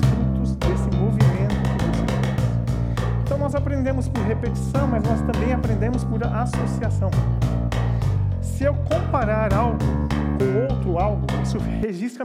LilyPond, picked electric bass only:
\new Staff \with { instrumentName = "Picked electric bass" } { \clef bass \time 4/4 \key c \mixolydian \tempo 4 = 101 c,4 c,8 c,8 c,8 c,8 a,,8 c,8 | bes,,8 bes,,8 bes,,8 e,,8 f,,8 f,,8 f,,8 c,8 | d,8 d,8 d,8 bes,,8 c,8 c,8 c,8 g,,8 | bes,,8 bes,,8 bes,,8 g,,8 f,,8 f,,8 f,,8 c,8 |
d,8 d,8 d,8 c8 c,8 c,8 c,8 a,,8 | }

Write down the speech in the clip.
frutos desse movimento que você fez. Então nós aprendemos por repetição, mas nós também aprendemos por associação. Se eu comparar algo com outro algo, isso registra